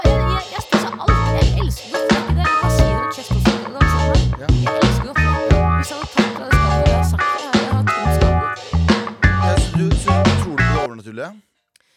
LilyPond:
<<
  \new Staff \with { instrumentName = "Clean electric guitar" } { \time 4/4 \key b \mixolydian \tempo 4 = 88 <dis' a' cis''>8 r4 <dis' a' cis''>16 <dis' a' cis''>16 r8. <dis' a' cis''>16 r8 <dis' a' dis''>16 <dis' a' cis''>16 | <dis' a' cis''>8 r4 <dis' a' cis''>16 <dis' a' cis''>16 r8. <dis' a' cis''>16 r8 <dis' a' dis''>16 <dis' a' cis''>16 | <fis' gis' d''>8 r4 <fis' gis' d''>16 <fis' gis' d''>16 <fis' gis' d''>16 r16 <fis' gis' d''>16 r8. <fis' gis' e''>16 <fis' gis' d''>16 | <fis' gis' d''>8 r4 <fis' gis' d''>16 <fis' gis' d''>16 r8. <fis' gis' d''>16 r8 <fis' gis' e''>16 <fis' gis' d''>16 | }
  \new Staff \with { instrumentName = "Fingered electric bass" } { \clef bass \time 4/4 \key b \mixolydian b,,8 r4 a,,8 b,,8 r8. dis,16 r16 ais,,16 | b,,16 r8 b,,16 r8 dis,8 b,,16 r16 b,16 r16 b,,16 r16 dis,16 r16 | e,8 r4 d,8 e,8 r8. gis,16 r16 dis,16 | e,16 r8 e,16 r8 fis,8 r16 e16 r16 fis,16 fis,,16 r16 ais,,16 r16 | }
  \new DrumStaff \with { instrumentName = "Drums" } \drummode { \time 4/4 <hh bd>8 hho8 <hc hh sn>8 <hho bd>16 hh16 <hh bd>8 hho16 hh16 <hc hh sn>8 hho8 | <hh bd>8 hho8 <hc hh sn>8 <hho bd>16 hh16 <hh bd>8 <hho bd>16 hh16 <hc hh sn>8 hho8 | <hh bd>8 hho8 <hc hh sn>8 <hho bd>16 hh16 <hh bd>8 hho16 hh16 <hc hh sn>8 hho8 | <hh bd>8 hho8 <hc hh sn>8 <hho bd>16 hh16 <hh bd>8 <hho bd>16 hh16 <hc hh sn>8 hho8 | }
>>